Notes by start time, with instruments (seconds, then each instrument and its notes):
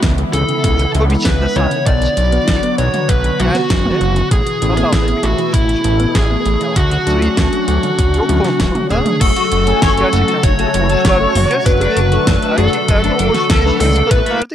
Already playing: analog synth pad D3 E3 B3 E4
0.03 analog synth bass C#2, synth arpeggio sound B3, kick, snare, closed hi-hat
0.18 synth arpeggio sound G#3, closed hi-hat
0.33 analog synth bass C#2, synth arpeggio sound E3, lead electric guitar A4, closed hi-hat
0.49 synth arpeggio sound C#3, closed hi-hat
0.64 analog synth bass C#2, synth arpeggio sound B2, kick, closed hi-hat
0.79 synth arpeggio sound C#3, closed hi-hat
0.95 analog synth bass C#2, synth arpeggio sound E3, closed hi-hat
1.10 synth arpeggio sound G#3, closed hi-hat
1.25 analog synth bass C#2, synth arpeggio sound B3, lead electric guitar B4, kick, snare, closed hi-hat
1.41 synth arpeggio sound G#3
1.56 analog synth bass C#2, synth arpeggio sound E3, lead electric guitar C#5, closed hi-hat
1.71 synth arpeggio sound C#3, closed hi-hat
1.86 analog synth bass B1, synth arpeggio sound B2, analog synth pad D3 F#3 F#4, lead electric guitar D5, kick, closed hi-hat
2.02 synth arpeggio sound D3, closed hi-hat
2.17 analog synth bass B1, synth arpeggio sound F#3, closed hi-hat
2.32 synth arpeggio sound B3, closed hi-hat
2.48 analog synth bass B1, synth arpeggio sound D4, kick, snare, closed hi-hat
2.63 synth arpeggio sound B3, closed hi-hat
2.78 analog synth bass B1, synth arpeggio sound F#3, lead electric guitar C#5, closed hi-hat
2.94 synth arpeggio sound D3, closed hi-hat, mid tom
3.09 analog synth bass B1, synth arpeggio sound B2, lead electric guitar B4, kick, closed hi-hat
3.24 synth arpeggio sound D3, closed hi-hat
3.40 analog synth bass B1, synth arpeggio sound F#3, lead electric guitar F#4, closed hi-hat, mid tom
3.55 synth arpeggio sound B3, snare, closed hi-hat
3.70 analog synth bass F#1, synth arpeggio sound D4, kick, snare, closed hi-hat
3.85 synth arpeggio sound B3, mid tom
4.01 analog synth bass F#1, synth arpeggio sound F#3, closed hi-hat
4.16 synth arpeggio sound D3, closed hi-hat
4.31 analog synth bass A1, synth arpeggio sound B2, analog synth pad B2 E3 A3 E4, lead electric guitar G#4, kick, closed hi-hat
4.47 synth arpeggio sound E3, closed hi-hat
4.62 analog synth bass A1, synth arpeggio sound A3, closed hi-hat
4.77 synth arpeggio sound B3, lead electric guitar G#4, closed hi-hat
4.93 analog synth bass A1, synth arpeggio sound E4, kick, snare, closed hi-hat
5.08 synth arpeggio sound B3, closed hi-hat
5.23 analog synth bass A1, synth arpeggio sound A3, lead electric guitar F#4, closed hi-hat
5.38 synth arpeggio sound E3, closed hi-hat
5.54 analog synth bass A1, synth arpeggio sound B2, lead electric guitar E4, kick, closed hi-hat
5.69 synth arpeggio sound E3, closed hi-hat
5.84 analog synth bass A1, synth arpeggio sound A3, closed hi-hat
6.00 synth arpeggio sound B3, closed hi-hat
6.15 analog synth bass A1, synth arpeggio sound E4, lead electric guitar G#4, kick, snare, closed hi-hat
6.30 synth arpeggio sound B3
6.46 analog synth bass A1, synth arpeggio sound A3, closed hi-hat
6.61 synth arpeggio sound E3, closed hi-hat
6.76 analog synth bass D2, synth arpeggio sound C#3, analog synth pad F#3 C#4 D4, lead electric guitar F#4, kick, closed hi-hat
6.91 synth arpeggio sound D3, closed hi-hat
7.07 analog synth bass D2, synth arpeggio sound F#3, closed hi-hat
7.22 synth arpeggio sound A3, closed hi-hat
7.37 analog synth bass D2, synth arpeggio sound C#4, kick, snare, closed hi-hat
7.53 synth arpeggio sound A3, closed hi-hat
7.68 analog synth bass D2, synth arpeggio sound F#3, closed hi-hat
7.83 synth arpeggio sound D3, closed hi-hat, mid tom
7.99 analog synth bass D2, synth arpeggio sound C#3, kick, closed hi-hat
8.14 synth arpeggio sound D3, closed hi-hat
8.29 analog synth bass D2, synth arpeggio sound F#3, closed hi-hat, mid tom, high tom
8.44 synth arpeggio sound C#3, snare, closed hi-hat, high tom
8.60 analog synth bass D1, synth arpeggio sound F#3, kick, snare, closed hi-hat, mid tom
8.75 synth arpeggio sound C#3, closed hi-hat, mid tom
8.90 analog synth bass D1, synth arpeggio sound C#3, lead electric guitar G#4, closed hi-hat
9.06 synth arpeggio sound A3, closed hi-hat, mid tom
9.21 analog synth bass F#1, analog synth pad C#3 F#3 A3 F#4, analog polysynth A3 C#4 F#4, clean electric guitar F#4, synth bell A4, lead electric guitar A4, kick, closed hi-hat, crash
9.36 clean electric guitar F#4, closed hi-hat
9.52 analog synth bass F#1, clean electric guitar F#4, closed hi-hat
9.67 analog polysynth A3 C#4 G#5, clean electric guitar A4, closed hi-hat
9.82 analog synth bass F#1, clean electric guitar C#5, kick, snare, closed hi-hat
9.97 clean electric guitar C#5, closed hi-hat
10.13 analog synth bass F#1, analog polysynth A3 C#4 F#4, clean electric guitar F#4, closed hi-hat
10.28 clean electric guitar F#4, closed hi-hat
10.43 analog synth bass F#1, clean electric guitar F#4, lead electric guitar C#5, synth bell C#5, kick, closed hi-hat
10.59 analog polysynth A3 C#4 A4, clean electric guitar F#4, closed hi-hat
10.74 analog synth bass F#1, clean electric guitar F#4, closed hi-hat
10.90 clean electric guitar A4, closed hi-hat
11.05 analog synth bass F#1, clean electric guitar C#5, kick, snare, closed hi-hat
11.20 analog polysynth A3 C#4 A4, clean electric guitar C#5
11.35 analog synth bass F#1, clean electric guitar F#4, mid tom, open hi-hat
11.51 clean electric guitar F#4, closed hi-hat
11.66 analog synth bass F#1, analog synth pad D3 A3, analog polysynth A3 D4 F#4, clean electric guitar D4, lead electric guitar B4, synth bell B4, kick, closed hi-hat
11.81 clean electric guitar D4, closed hi-hat
11.97 analog synth bass F#1, clean electric guitar D4, closed hi-hat
12.12 analog polysynth A3 D4 A4, clean electric guitar F#4, closed hi-hat
12.27 analog synth bass F#1, clean electric guitar A4, kick, snare, closed hi-hat
12.42 clean electric guitar A4, closed hi-hat
12.58 analog synth bass F#1, analog polysynth A3 D4 F#4, clean electric guitar D4, synth bell A4, lead electric guitar A4, closed hi-hat, mid tom
12.73 clean electric guitar D4, closed hi-hat
12.88 analog synth bass F#1, clean electric guitar D4, kick, closed hi-hat
13.04 analog polysynth A3 D4 B4, clean electric guitar D4, closed hi-hat
13.19 analog synth bass F#1, clean electric guitar D4, closed hi-hat
13.34 clean electric guitar F#4, snare, closed hi-hat
13.50 analog synth bass C#2, clean electric guitar A4, kick, snare, closed hi-hat
13.65 analog polysynth A3 D4 B4, clean electric guitar A4
13.80 analog synth bass C#2, clean electric guitar D4, lead electric guitar A4, synth bell A4, mid tom, open hi-hat
13.96 clean electric guitar D4, closed hi-hat
14.11 analog synth bass A1, analog polysynth A2 A3 B3 E4, analog synth pad B2 E3 E4, clean electric guitar A3, lead electric guitar B4, synth bell B4, kick, closed hi-hat
14.26 clean electric guitar A3, closed hi-hat